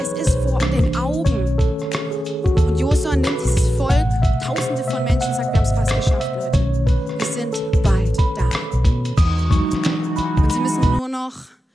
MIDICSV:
0, 0, Header, 1, 6, 480
1, 0, Start_track
1, 0, Key_signature, 4, "major"
1, 0, Tempo, 659341
1, 919, Time_signature, 4, 2, 24, 8
1, 8000, End_track
2, 0, Start_track
2, 0, Title_t, "Tine electric piano"
2, 0, Program_c, 0, 4
2, 0, Control_c, 0, 64, 127
2, 0, Note_on_c, 0, 52, 44
2, 0, Note_on_c, 0, 54, 47
2, 0, Note_on_c, 0, 59, 45
2, 0, Note_on_c, 0, 63, 54
2, 0, Note_on_c, 0, 68, 83
2, 0, Note_on_c, 0, 71, 84
2, 0, Note_on_c, 0, 73, 91
2, 182, Note_on_c, 0, 72, 78
2, 199, Note_off_c, 0, 73, 0
2, 435, Note_off_c, 0, 52, 0
2, 435, Note_on_c, 0, 52, 54
2, 438, Note_on_c, 0, 58, 43
2, 446, Note_on_c, 0, 62, 57
2, 450, Control_c, 0, 64, 0
2, 454, Note_off_c, 0, 54, 0
2, 454, Note_off_c, 0, 59, 0
2, 454, Note_off_c, 0, 71, 0
2, 455, Note_off_c, 0, 68, 0
2, 457, Note_off_c, 0, 63, 0
2, 564, Control_c, 0, 64, 127
2, 642, Note_off_c, 0, 72, 0
2, 893, Note_off_c, 0, 52, 0
2, 895, Note_off_c, 0, 58, 0
2, 899, Note_off_c, 0, 62, 0
2, 908, Note_on_c, 0, 73, 87
2, 914, Note_on_c, 0, 51, 54
2, 918, Note_on_c, 0, 57, 44
2, 922, Note_on_c, 0, 61, 61
2, 930, Control_c, 0, 64, 0
2, 1070, Control_c, 0, 64, 127
2, 1151, Note_on_c, 0, 69, 77
2, 1161, Note_off_c, 0, 73, 0
2, 1514, Note_off_c, 0, 69, 0
2, 1538, Note_on_c, 0, 68, 77
2, 1608, Note_off_c, 0, 51, 0
2, 1610, Note_off_c, 0, 57, 0
2, 1612, Note_off_c, 0, 61, 0
2, 1765, Note_off_c, 0, 68, 0
2, 1778, Note_on_c, 0, 66, 81
2, 1867, Note_on_c, 0, 69, 94
2, 1878, Note_off_c, 0, 66, 0
2, 2355, Note_on_c, 0, 71, 87
2, 2368, Note_off_c, 0, 69, 0
2, 2716, Note_off_c, 0, 71, 0
2, 2834, Note_on_c, 0, 78, 107
2, 2840, Note_on_c, 0, 48, 49
2, 2843, Note_on_c, 0, 57, 46
2, 2848, Control_c, 0, 64, 0
2, 2850, Note_on_c, 0, 47, 58
2, 2986, Control_c, 0, 64, 127
2, 3060, Note_off_c, 0, 78, 0
2, 3073, Note_on_c, 0, 76, 85
2, 3315, Note_on_c, 0, 72, 82
2, 3324, Note_off_c, 0, 76, 0
2, 3550, Note_off_c, 0, 48, 0
2, 3550, Note_on_c, 0, 76, 93
2, 3553, Note_off_c, 0, 57, 0
2, 3559, Note_on_c, 0, 48, 47
2, 3561, Note_on_c, 0, 57, 40
2, 3564, Note_off_c, 0, 72, 0
2, 3564, Note_on_c, 0, 59, 48
2, 3775, Note_off_c, 0, 48, 0
2, 3776, Note_off_c, 0, 57, 0
2, 3778, Note_off_c, 0, 59, 0
2, 3791, Note_on_c, 0, 78, 100
2, 3802, Note_off_c, 0, 76, 0
2, 3992, Note_on_c, 0, 75, 64
2, 4002, Note_off_c, 0, 78, 0
2, 4032, Note_on_c, 0, 76, 73
2, 4035, Note_off_c, 0, 75, 0
2, 4142, Note_off_c, 0, 76, 0
2, 4274, Note_on_c, 0, 72, 84
2, 4500, Note_off_c, 0, 72, 0
2, 4517, Note_on_c, 0, 76, 86
2, 4735, Note_off_c, 0, 47, 0
2, 4756, Note_on_c, 0, 73, 85
2, 4759, Note_on_c, 0, 51, 53
2, 4765, Note_off_c, 0, 76, 0
2, 4766, Note_on_c, 0, 57, 43
2, 4768, Control_c, 0, 64, 0
2, 4769, Note_on_c, 0, 61, 50
2, 4906, Control_c, 0, 64, 127
2, 4981, Note_off_c, 0, 73, 0
2, 4998, Note_on_c, 0, 71, 82
2, 5450, Note_off_c, 0, 51, 0
2, 5454, Note_off_c, 0, 57, 0
2, 5455, Note_off_c, 0, 61, 0
2, 5480, Note_on_c, 0, 69, 74
2, 5493, Note_off_c, 0, 71, 0
2, 5957, Note_on_c, 0, 83, 75
2, 6410, Note_off_c, 0, 69, 0
2, 6679, Note_on_c, 0, 87, 98
2, 6689, Control_c, 0, 64, 0
2, 6700, Note_off_c, 0, 83, 0
2, 6832, Control_c, 0, 64, 127
2, 6902, Note_off_c, 0, 87, 0
2, 6920, Note_on_c, 0, 85, 90
2, 6921, Note_on_c, 0, 54, 49
2, 6925, Note_on_c, 0, 56, 50
2, 6930, Note_on_c, 0, 63, 57
2, 7371, Note_off_c, 0, 85, 0
2, 7398, Note_on_c, 0, 83, 81
2, 7611, Note_off_c, 0, 54, 0
2, 7613, Note_off_c, 0, 56, 0
2, 7615, Note_off_c, 0, 63, 0
2, 7638, Note_off_c, 0, 83, 0
2, 7646, Note_on_c, 0, 83, 83
2, 7866, Note_off_c, 0, 83, 0
2, 7884, Note_on_c, 0, 83, 86
2, 8000, Note_off_c, 0, 83, 0
2, 8000, End_track
3, 0, Start_track
3, 0, Title_t, "Analog synth pad"
3, 0, Program_c, 1, 89
3, 6682, Note_on_c, 1, 63, 77
3, 6684, Note_on_c, 1, 52, 81
3, 6685, Note_on_c, 1, 56, 77
3, 6685, Note_on_c, 1, 66, 95
3, 8000, Note_off_c, 1, 52, 0
3, 8000, Note_off_c, 1, 56, 0
3, 8000, Note_off_c, 1, 63, 0
3, 8000, Note_off_c, 1, 66, 0
3, 8000, End_track
4, 0, Start_track
4, 0, Title_t, "Fingered electric bass"
4, 0, Program_c, 2, 33
4, 200, Note_on_c, 2, 35, 82
4, 447, Note_off_c, 2, 35, 0
4, 447, Note_on_c, 2, 36, 98
4, 824, Note_off_c, 2, 36, 0
4, 921, Note_on_c, 2, 35, 93
4, 1226, Note_off_c, 2, 35, 0
4, 1875, Note_on_c, 2, 39, 84
4, 2067, Note_off_c, 2, 39, 0
4, 2272, Note_on_c, 2, 39, 75
4, 2343, Note_off_c, 2, 39, 0
4, 2512, Note_on_c, 2, 35, 87
4, 2604, Note_off_c, 2, 35, 0
4, 2604, Note_on_c, 2, 34, 88
4, 2792, Note_off_c, 2, 34, 0
4, 2842, Note_on_c, 2, 33, 97
4, 3147, Note_off_c, 2, 33, 0
4, 4046, Note_on_c, 2, 32, 79
4, 4349, Note_off_c, 2, 32, 0
4, 4763, Note_on_c, 2, 35, 104
4, 5067, Note_off_c, 2, 35, 0
4, 5716, Note_on_c, 2, 33, 96
4, 5907, Note_off_c, 2, 33, 0
4, 6116, Note_on_c, 2, 35, 74
4, 6186, Note_off_c, 2, 35, 0
4, 6359, Note_on_c, 2, 35, 73
4, 6443, Note_on_c, 2, 47, 87
4, 6454, Note_off_c, 2, 35, 0
4, 6632, Note_off_c, 2, 47, 0
4, 6685, Note_on_c, 2, 40, 93
4, 6989, Note_off_c, 2, 40, 0
4, 7556, Note_on_c, 2, 37, 91
4, 7626, Note_off_c, 2, 37, 0
4, 7887, Note_on_c, 2, 35, 103
4, 8000, Note_off_c, 2, 35, 0
4, 8000, End_track
5, 0, Start_track
5, 0, Title_t, "Muted fingered electric bass strokes"
5, 5966, Note_on_c, 9, 29, 42
5, 6039, Note_off_c, 9, 29, 0
5, 6212, Note_on_c, 9, 29, 42
5, 6285, Note_off_c, 9, 29, 0
5, 7080, Note_on_c, 9, 29, 46
5, 7153, Note_off_c, 9, 29, 0
5, 7413, Note_on_c, 9, 29, 47
5, 7486, Note_off_c, 9, 29, 0
5, 8000, End_track
6, 0, Start_track
6, 0, Title_t, "Drums"
6, 107, Note_on_c, 9, 82, 35
6, 180, Note_off_c, 9, 82, 0
6, 197, Note_on_c, 9, 36, 92
6, 198, Note_on_c, 9, 42, 60
6, 270, Note_off_c, 9, 36, 0
6, 270, Note_off_c, 9, 42, 0
6, 345, Note_on_c, 9, 82, 43
6, 418, Note_off_c, 9, 82, 0
6, 437, Note_on_c, 9, 26, 70
6, 437, Note_on_c, 9, 82, 67
6, 441, Note_on_c, 9, 42, 71
6, 456, Note_on_c, 9, 37, 92
6, 510, Note_off_c, 9, 26, 0
6, 510, Note_off_c, 9, 82, 0
6, 514, Note_off_c, 9, 42, 0
6, 528, Note_off_c, 9, 37, 0
6, 576, Note_on_c, 9, 36, 92
6, 584, Note_on_c, 9, 82, 42
6, 608, Note_on_c, 9, 37, 30
6, 649, Note_off_c, 9, 36, 0
6, 657, Note_off_c, 9, 82, 0
6, 679, Note_on_c, 9, 82, 40
6, 680, Note_on_c, 9, 42, 69
6, 681, Note_off_c, 9, 37, 0
6, 751, Note_off_c, 9, 82, 0
6, 753, Note_off_c, 9, 42, 0
6, 825, Note_on_c, 9, 82, 44
6, 897, Note_off_c, 9, 82, 0
6, 915, Note_on_c, 9, 82, 65
6, 917, Note_on_c, 9, 36, 113
6, 923, Note_on_c, 9, 42, 82
6, 988, Note_off_c, 9, 82, 0
6, 990, Note_off_c, 9, 36, 0
6, 995, Note_off_c, 9, 42, 0
6, 1066, Note_on_c, 9, 82, 46
6, 1139, Note_off_c, 9, 82, 0
6, 1159, Note_on_c, 9, 36, 90
6, 1162, Note_on_c, 9, 82, 38
6, 1171, Note_on_c, 9, 42, 55
6, 1232, Note_off_c, 9, 36, 0
6, 1235, Note_off_c, 9, 82, 0
6, 1244, Note_off_c, 9, 42, 0
6, 1302, Note_on_c, 9, 82, 40
6, 1322, Note_on_c, 9, 37, 30
6, 1375, Note_off_c, 9, 82, 0
6, 1395, Note_off_c, 9, 37, 0
6, 1395, Note_on_c, 9, 26, 67
6, 1395, Note_on_c, 9, 82, 67
6, 1407, Note_on_c, 9, 42, 85
6, 1417, Note_on_c, 9, 37, 106
6, 1468, Note_off_c, 9, 26, 0
6, 1468, Note_off_c, 9, 82, 0
6, 1480, Note_off_c, 9, 42, 0
6, 1490, Note_off_c, 9, 37, 0
6, 1540, Note_on_c, 9, 82, 35
6, 1613, Note_off_c, 9, 82, 0
6, 1637, Note_on_c, 9, 82, 42
6, 1648, Note_on_c, 9, 42, 51
6, 1710, Note_off_c, 9, 82, 0
6, 1720, Note_off_c, 9, 42, 0
6, 1789, Note_on_c, 9, 36, 74
6, 1792, Note_on_c, 9, 82, 40
6, 1862, Note_off_c, 9, 36, 0
6, 1865, Note_off_c, 9, 82, 0
6, 1871, Note_on_c, 9, 36, 88
6, 1876, Note_on_c, 9, 42, 66
6, 1882, Note_on_c, 9, 82, 61
6, 1944, Note_off_c, 9, 36, 0
6, 1949, Note_off_c, 9, 42, 0
6, 1955, Note_off_c, 9, 82, 0
6, 2027, Note_on_c, 9, 82, 37
6, 2100, Note_off_c, 9, 82, 0
6, 2121, Note_on_c, 9, 36, 83
6, 2121, Note_on_c, 9, 42, 55
6, 2194, Note_off_c, 9, 36, 0
6, 2194, Note_off_c, 9, 42, 0
6, 2266, Note_on_c, 9, 82, 44
6, 2339, Note_off_c, 9, 82, 0
6, 2360, Note_on_c, 9, 26, 65
6, 2360, Note_on_c, 9, 82, 63
6, 2366, Note_on_c, 9, 42, 77
6, 2381, Note_on_c, 9, 37, 94
6, 2433, Note_off_c, 9, 26, 0
6, 2433, Note_off_c, 9, 82, 0
6, 2439, Note_off_c, 9, 42, 0
6, 2454, Note_off_c, 9, 37, 0
6, 2505, Note_on_c, 9, 82, 45
6, 2531, Note_on_c, 9, 37, 32
6, 2578, Note_off_c, 9, 82, 0
6, 2599, Note_on_c, 9, 36, 82
6, 2601, Note_on_c, 9, 42, 71
6, 2603, Note_off_c, 9, 37, 0
6, 2603, Note_on_c, 9, 82, 42
6, 2671, Note_off_c, 9, 36, 0
6, 2674, Note_off_c, 9, 42, 0
6, 2676, Note_off_c, 9, 82, 0
6, 2747, Note_on_c, 9, 82, 48
6, 2820, Note_off_c, 9, 82, 0
6, 2839, Note_on_c, 9, 36, 112
6, 2839, Note_on_c, 9, 82, 68
6, 2843, Note_on_c, 9, 42, 78
6, 2912, Note_off_c, 9, 36, 0
6, 2912, Note_off_c, 9, 82, 0
6, 2916, Note_off_c, 9, 42, 0
6, 2988, Note_on_c, 9, 82, 46
6, 3061, Note_off_c, 9, 82, 0
6, 3080, Note_on_c, 9, 36, 85
6, 3084, Note_on_c, 9, 82, 40
6, 3092, Note_on_c, 9, 42, 57
6, 3153, Note_off_c, 9, 36, 0
6, 3156, Note_off_c, 9, 82, 0
6, 3164, Note_off_c, 9, 42, 0
6, 3228, Note_on_c, 9, 82, 45
6, 3242, Note_on_c, 9, 37, 32
6, 3300, Note_off_c, 9, 82, 0
6, 3315, Note_off_c, 9, 37, 0
6, 3321, Note_on_c, 9, 26, 66
6, 3321, Note_on_c, 9, 82, 65
6, 3326, Note_on_c, 9, 42, 85
6, 3336, Note_on_c, 9, 37, 92
6, 3393, Note_off_c, 9, 26, 0
6, 3393, Note_off_c, 9, 82, 0
6, 3399, Note_off_c, 9, 42, 0
6, 3409, Note_off_c, 9, 37, 0
6, 3463, Note_on_c, 9, 82, 35
6, 3535, Note_off_c, 9, 82, 0
6, 3556, Note_on_c, 9, 82, 46
6, 3571, Note_on_c, 9, 42, 54
6, 3629, Note_off_c, 9, 82, 0
6, 3644, Note_off_c, 9, 42, 0
6, 3711, Note_on_c, 9, 36, 76
6, 3713, Note_on_c, 9, 82, 46
6, 3783, Note_off_c, 9, 36, 0
6, 3786, Note_off_c, 9, 82, 0
6, 3800, Note_on_c, 9, 42, 71
6, 3805, Note_on_c, 9, 82, 51
6, 3873, Note_off_c, 9, 42, 0
6, 3877, Note_off_c, 9, 82, 0
6, 3951, Note_on_c, 9, 82, 43
6, 4023, Note_off_c, 9, 82, 0
6, 4041, Note_on_c, 9, 36, 87
6, 4042, Note_on_c, 9, 42, 59
6, 4114, Note_off_c, 9, 36, 0
6, 4115, Note_off_c, 9, 42, 0
6, 4187, Note_on_c, 9, 82, 43
6, 4260, Note_off_c, 9, 82, 0
6, 4281, Note_on_c, 9, 26, 62
6, 4281, Note_on_c, 9, 82, 72
6, 4287, Note_on_c, 9, 42, 84
6, 4302, Note_on_c, 9, 37, 91
6, 4354, Note_off_c, 9, 26, 0
6, 4354, Note_off_c, 9, 82, 0
6, 4360, Note_off_c, 9, 42, 0
6, 4375, Note_off_c, 9, 37, 0
6, 4419, Note_on_c, 9, 36, 91
6, 4427, Note_on_c, 9, 82, 41
6, 4450, Note_on_c, 9, 37, 33
6, 4491, Note_off_c, 9, 36, 0
6, 4500, Note_off_c, 9, 82, 0
6, 4521, Note_on_c, 9, 42, 72
6, 4523, Note_off_c, 9, 37, 0
6, 4525, Note_on_c, 9, 82, 43
6, 4594, Note_off_c, 9, 42, 0
6, 4597, Note_off_c, 9, 82, 0
6, 4663, Note_on_c, 9, 82, 45
6, 4736, Note_off_c, 9, 82, 0
6, 4756, Note_on_c, 9, 82, 66
6, 4759, Note_on_c, 9, 36, 109
6, 4765, Note_on_c, 9, 42, 75
6, 4829, Note_off_c, 9, 82, 0
6, 4832, Note_off_c, 9, 36, 0
6, 4838, Note_off_c, 9, 42, 0
6, 4906, Note_on_c, 9, 82, 45
6, 4979, Note_off_c, 9, 82, 0
6, 5000, Note_on_c, 9, 36, 89
6, 5004, Note_on_c, 9, 82, 38
6, 5013, Note_on_c, 9, 42, 52
6, 5073, Note_off_c, 9, 36, 0
6, 5076, Note_off_c, 9, 82, 0
6, 5086, Note_off_c, 9, 42, 0
6, 5145, Note_on_c, 9, 82, 41
6, 5164, Note_on_c, 9, 37, 30
6, 5218, Note_off_c, 9, 82, 0
6, 5237, Note_off_c, 9, 37, 0
6, 5240, Note_on_c, 9, 26, 64
6, 5240, Note_on_c, 9, 82, 63
6, 5247, Note_on_c, 9, 42, 92
6, 5257, Note_on_c, 9, 37, 94
6, 5313, Note_off_c, 9, 26, 0
6, 5313, Note_off_c, 9, 82, 0
6, 5319, Note_off_c, 9, 42, 0
6, 5330, Note_off_c, 9, 37, 0
6, 5384, Note_on_c, 9, 82, 36
6, 5457, Note_off_c, 9, 82, 0
6, 5475, Note_on_c, 9, 82, 44
6, 5490, Note_on_c, 9, 42, 62
6, 5548, Note_off_c, 9, 82, 0
6, 5563, Note_off_c, 9, 42, 0
6, 5630, Note_on_c, 9, 36, 81
6, 5634, Note_on_c, 9, 82, 42
6, 5703, Note_off_c, 9, 36, 0
6, 5707, Note_off_c, 9, 82, 0
6, 5712, Note_on_c, 9, 36, 87
6, 5717, Note_on_c, 9, 42, 70
6, 5724, Note_on_c, 9, 82, 62
6, 5784, Note_off_c, 9, 36, 0
6, 5790, Note_off_c, 9, 42, 0
6, 5797, Note_off_c, 9, 82, 0
6, 5866, Note_on_c, 9, 82, 40
6, 5939, Note_off_c, 9, 82, 0
6, 5961, Note_on_c, 9, 36, 86
6, 5962, Note_on_c, 9, 42, 59
6, 6034, Note_off_c, 9, 36, 0
6, 6035, Note_off_c, 9, 42, 0
6, 6106, Note_on_c, 9, 82, 45
6, 6179, Note_off_c, 9, 82, 0
6, 6197, Note_on_c, 9, 26, 58
6, 6197, Note_on_c, 9, 82, 61
6, 6209, Note_on_c, 9, 42, 79
6, 6224, Note_on_c, 9, 37, 108
6, 6270, Note_off_c, 9, 26, 0
6, 6270, Note_off_c, 9, 82, 0
6, 6282, Note_off_c, 9, 42, 0
6, 6297, Note_off_c, 9, 37, 0
6, 6345, Note_on_c, 9, 82, 43
6, 6418, Note_off_c, 9, 82, 0
6, 6439, Note_on_c, 9, 36, 81
6, 6443, Note_on_c, 9, 42, 66
6, 6445, Note_on_c, 9, 82, 39
6, 6512, Note_off_c, 9, 36, 0
6, 6516, Note_off_c, 9, 42, 0
6, 6518, Note_off_c, 9, 82, 0
6, 6587, Note_on_c, 9, 82, 48
6, 6590, Note_on_c, 9, 42, 54
6, 6660, Note_off_c, 9, 82, 0
6, 6663, Note_off_c, 9, 42, 0
6, 6678, Note_on_c, 9, 82, 71
6, 6680, Note_on_c, 9, 36, 127
6, 6681, Note_on_c, 9, 49, 100
6, 6687, Note_on_c, 9, 42, 94
6, 6751, Note_off_c, 9, 82, 0
6, 6753, Note_off_c, 9, 36, 0
6, 6754, Note_off_c, 9, 49, 0
6, 6760, Note_off_c, 9, 42, 0
6, 6830, Note_on_c, 9, 82, 54
6, 6903, Note_off_c, 9, 82, 0
6, 6921, Note_on_c, 9, 36, 99
6, 6928, Note_on_c, 9, 82, 45
6, 6933, Note_on_c, 9, 42, 64
6, 6994, Note_off_c, 9, 36, 0
6, 7001, Note_off_c, 9, 82, 0
6, 7006, Note_off_c, 9, 42, 0
6, 7067, Note_on_c, 9, 82, 47
6, 7084, Note_on_c, 9, 38, 38
6, 7140, Note_off_c, 9, 82, 0
6, 7157, Note_off_c, 9, 38, 0
6, 7161, Note_on_c, 9, 26, 65
6, 7161, Note_on_c, 9, 82, 79
6, 7169, Note_on_c, 9, 42, 108
6, 7179, Note_on_c, 9, 38, 110
6, 7233, Note_off_c, 9, 26, 0
6, 7233, Note_off_c, 9, 82, 0
6, 7242, Note_off_c, 9, 42, 0
6, 7252, Note_off_c, 9, 38, 0
6, 7306, Note_on_c, 9, 82, 41
6, 7379, Note_off_c, 9, 82, 0
6, 7397, Note_on_c, 9, 82, 52
6, 7414, Note_on_c, 9, 42, 61
6, 7470, Note_off_c, 9, 82, 0
6, 7486, Note_off_c, 9, 42, 0
6, 7550, Note_on_c, 9, 82, 44
6, 7552, Note_on_c, 9, 36, 88
6, 7623, Note_off_c, 9, 82, 0
6, 7625, Note_off_c, 9, 36, 0
6, 7642, Note_on_c, 9, 42, 91
6, 7643, Note_on_c, 9, 82, 62
6, 7714, Note_off_c, 9, 42, 0
6, 7715, Note_off_c, 9, 82, 0
6, 7785, Note_on_c, 9, 82, 42
6, 7858, Note_off_c, 9, 82, 0
6, 7874, Note_on_c, 9, 82, 52
6, 7883, Note_on_c, 9, 36, 100
6, 7885, Note_on_c, 9, 42, 73
6, 7947, Note_off_c, 9, 82, 0
6, 7956, Note_off_c, 9, 36, 0
6, 7958, Note_off_c, 9, 42, 0
6, 8000, End_track
0, 0, End_of_file